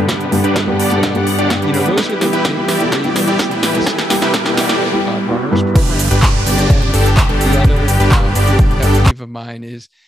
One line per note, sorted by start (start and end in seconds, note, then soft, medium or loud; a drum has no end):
0.00 0.11 G2 medium
0.00 1.94 D3 medium
0.00 0.11 G3 medium
0.00 1.94 G3 medium
0.00 0.11 B3 medium
0.00 4.77 B3 medium
0.00 0.11 D4 medium
0.00 0.11 A4 medium
0.00 riser medium
0.08 0.31 D4 medium
0.08 0.31 G4 medium
0.08 0.31 B4 medium
0.08 1.96 F#5 medium
0.08 kick loud
0.08 snare medium
0.08 closed hi-hat medium
0.21 closed hi-hat soft
0.32 0.65 G2 medium
0.32 0.65 G3 medium
0.32 0.65 B3 medium
0.32 0.65 D4 medium
0.32 0.65 G4 medium
0.32 open hi-hat loud
0.44 0.77 G1 medium
0.44 0.77 D4 medium
0.44 0.77 G4 medium
0.44 0.77 B4 loud
0.44 closed hi-hat soft
0.56 kick loud
0.56 snare medium
0.56 closed hi-hat medium
0.67 0.88 G2 medium
0.67 0.88 G3 medium
0.67 0.88 B3 medium
0.67 0.88 D4 medium
0.67 0.88 G4 medium
0.79 1.01 G1 medium
0.79 1.00 D4 medium
0.79 1.00 G4 medium
0.79 1.00 D5 medium
0.79 open hi-hat loud
0.91 1.12 G2 medium
0.91 1.12 G3 medium
0.91 1.12 B3 medium
0.91 1.12 D4 medium
0.91 1.12 A4 medium
0.91 closed hi-hat soft
1.03 1.26 D4 medium
1.03 1.26 G4 medium
1.03 1.26 D5 loud
1.03 kick loud
1.03 snare medium
1.03 closed hi-hat medium
1.14 1.47 G2 medium
1.14 1.47 G3 medium
1.14 1.48 B3 medium
1.14 1.48 D4 medium
1.14 1.48 G4 medium
1.14 closed hi-hat soft
1.27 open hi-hat loud
1.38 1.60 G1 medium
1.38 1.59 D4 medium
1.38 1.59 G4 medium
1.38 1.59 D5 loud
1.38 closed hi-hat medium
1.50 1.72 G2 medium
1.50 1.73 G3 medium
1.50 1.73 B3 medium
1.50 1.73 D4 medium
1.50 1.73 G4 medium
1.50 kick loud
1.50 snare medium
1.50 closed hi-hat medium
1.62 1.95 G1 medium
1.62 1.85 D4 medium
1.62 1.85 G4 medium
1.62 1.85 B4 medium
1.62 closed hi-hat soft
1.74 open hi-hat loud
1.85 1.96 G3 medium
1.85 1.96 B3 medium
1.85 1.96 D4 medium
1.85 1.96 A4 medium
1.85 closed hi-hat medium
1.97 4.78 E3 medium
1.97 4.78 G3 medium
1.97 2.20 E4 medium
1.97 2.20 G4 medium
1.97 4.78 G4 medium
1.97 2.20 B4 medium
1.97 kick loud
1.97 snare medium
1.97 closed hi-hat medium
2.10 closed hi-hat soft
2.21 2.54 G3 medium
2.21 2.54 B3 medium
2.21 2.54 E4 medium
2.21 2.54 G4 medium
2.21 snare medium
2.21 open hi-hat loud
2.33 2.66 E1 loud
2.33 2.66 E4 medium
2.33 2.66 G4 medium
2.33 2.66 B4 loud
2.33 closed hi-hat soft
2.45 kick loud
2.45 snare medium
2.45 closed hi-hat medium
2.56 2.76 G3 medium
2.56 2.77 B3 medium
2.56 2.77 E4 medium
2.56 2.77 G4 medium
2.68 2.90 E1 medium
2.68 2.89 E4 medium
2.68 2.89 G4 medium
2.68 2.89 D5 medium
2.68 snare medium
2.68 open hi-hat loud
2.80 3.01 G3 medium
2.80 3.01 B3 medium
2.80 3.01 E4 medium
2.80 3.01 A4 medium
2.80 closed hi-hat soft
2.92 3.15 E4 medium
2.92 3.15 G4 medium
2.92 3.15 D5 loud
2.92 kick loud
2.92 snare medium
2.92 closed hi-hat medium
3.03 3.36 G3 medium
3.03 3.36 B3 medium
3.03 3.37 E4 medium
3.03 3.37 G4 medium
3.03 closed hi-hat soft
3.16 snare medium
3.16 open hi-hat loud
3.27 3.49 E1 medium
3.27 3.48 E4 medium
3.27 3.48 G4 medium
3.27 3.48 D5 medium
3.27 closed hi-hat medium
3.39 3.62 G3 medium
3.39 3.62 B3 medium
3.39 3.62 E4 medium
3.39 3.62 G4 medium
3.39 kick loud
3.39 snare medium
3.39 closed hi-hat medium
3.51 3.74 E4 medium
3.51 3.74 G4 medium
3.51 3.74 B4 medium
3.51 closed hi-hat soft
3.63 snare medium
3.63 open hi-hat loud
3.74 3.89 G3 medium
3.74 3.89 B3 medium
3.74 3.89 E4 medium
3.74 3.89 A4 medium
3.74 closed hi-hat soft
3.86 4.09 E4 medium
3.86 4.09 G4 medium
3.86 4.09 B4 medium
3.86 kick loud
3.86 snare medium
3.86 closed hi-hat medium
3.86 noise sweep medium
3.98 snare medium
3.98 closed hi-hat soft
4.10 4.43 G3 medium
4.10 4.43 B3 medium
4.10 4.43 E4 medium
4.10 4.43 G4 loud
4.10 snare medium
4.10 open hi-hat loud
4.22 4.55 E4 medium
4.22 4.55 G4 medium
4.22 4.55 B4 loud
4.22 snare medium
4.22 closed hi-hat medium
4.34 kick loud
4.34 snare loud
4.34 closed hi-hat medium
4.45 4.65 G3 medium
4.45 4.66 B3 medium
4.45 4.66 E4 medium
4.45 4.66 G4 medium
4.45 snare medium
4.57 4.78 E4 medium
4.57 4.78 G4 medium
4.57 4.78 D5 medium
4.57 snare loud
4.57 open hi-hat loud
4.69 4.90 G3 medium
4.69 4.90 B3 medium
4.69 4.90 E4 medium
4.69 4.90 A4 medium
4.69 snare medium
4.69 closed hi-hat soft
4.92 5.25 G3 medium
4.92 5.25 B3 medium
4.92 5.26 E4 medium
4.92 5.26 G4 medium
5.28 5.42 G3 medium
5.28 5.42 B3 medium
5.28 5.42 E4 medium
5.28 5.43 F#4 medium
5.51 5.74 G2 medium
5.51 5.74 G3 medium
5.51 5.74 B3 medium
5.51 5.74 E4 medium
5.51 5.75 B4 loud
5.75 6.09 G1 loud
5.75 9.12 D3 medium
5.75 9.12 G3 medium
5.75 9.12 B3 medium
5.75 5.98 D4 medium
5.75 5.98 G4 medium
5.75 9.12 G4 medium
5.75 5.98 B4 medium
5.75 kick loud
5.75 closed hi-hat medium
5.75 ride medium
5.75 crash loud
5.75 downlifter medium
5.75 shaker soft
5.88 closed hi-hat soft
5.99 open hi-hat loud
5.99 ride medium
5.99 shaker medium
6.11 6.44 G1 medium
6.11 6.44 D4 medium
6.11 6.44 G4 medium
6.11 6.44 B4 loud
6.11 closed hi-hat medium
6.11 shaker soft
6.23 kick loud
6.23 clap loud
6.23 closed hi-hat medium
6.23 ride medium
6.23 shaker soft
6.46 6.68 G1 medium
6.46 6.67 D4 medium
6.46 6.67 G4 medium
6.46 6.67 D5 medium
6.46 open hi-hat loud
6.46 ride medium
6.46 shaker medium
6.58 closed hi-hat medium
6.58 shaker soft
6.70 6.91 G1 medium
6.70 6.91 D4 medium
6.70 6.91 G4 medium
6.70 6.91 D5 medium
6.70 kick loud
6.70 closed hi-hat medium
6.70 ride medium
6.70 shaker soft
6.82 closed hi-hat soft
6.94 7.27 G1 medium
6.94 7.08 D4 loud
6.94 7.08 G4 medium
6.94 7.08 A4 loud
6.94 open hi-hat loud
6.94 ride medium
6.94 shaker medium
7.06 closed hi-hat medium
7.06 shaker soft
7.17 kick loud
7.17 clap loud
7.17 closed hi-hat medium
7.17 ride soft
7.17 shaker soft
7.29 7.62 G1 loud
7.29 7.52 D4 medium
7.29 7.52 G4 medium
7.29 7.52 A4 loud
7.29 closed hi-hat soft
7.41 open hi-hat loud
7.41 ride medium
7.41 shaker medium
7.53 closed hi-hat medium
7.53 shaker soft
7.64 7.87 D4 medium
7.64 7.87 G4 medium
7.64 7.87 B4 medium
7.64 kick loud
7.64 closed hi-hat medium
7.64 ride medium
7.64 shaker soft
7.76 closed hi-hat soft
7.88 open hi-hat loud
7.88 ride medium
7.88 shaker medium
8.00 8.33 G1 loud
8.00 8.33 D4 loud
8.00 8.33 G4 medium
8.00 8.33 B4 loud
8.00 closed hi-hat medium
8.00 shaker soft
8.12 kick loud
8.12 clap loud
8.12 closed hi-hat medium
8.12 ride medium
8.12 shaker soft
8.35 8.57 G1 loud
8.35 8.56 D4 medium
8.35 8.56 G4 medium
8.35 8.56 D5 medium
8.35 open hi-hat loud
8.35 ride medium
8.35 shaker medium
8.47 closed hi-hat soft
8.47 shaker soft
8.59 8.80 D4 medium
8.59 8.80 G4 medium
8.59 8.80 D5 loud
8.59 kick loud
8.59 closed hi-hat medium
8.59 ride medium
8.59 shaker soft
8.71 closed hi-hat soft
8.83 9.12 G1 loud
8.83 8.97 D4 loud
8.83 8.97 G4 loud
8.83 8.97 A4 loud
8.83 open hi-hat loud
8.83 ride medium
8.83 shaker medium
8.94 closed hi-hat medium
8.94 shaker soft
9.06 kick loud
9.06 clap loud
9.06 closed hi-hat medium
9.06 ride medium
9.06 shaker soft